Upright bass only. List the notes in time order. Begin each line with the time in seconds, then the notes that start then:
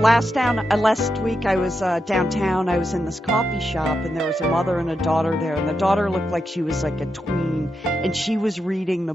Already playing: A1
0.42 G#1
0.98 G1
2.14 D2
2.70 D2
3.28 C2
4.42 C2
4.99 G2
5.56 F2
6.70 C2
7.27 C2
7.85 F1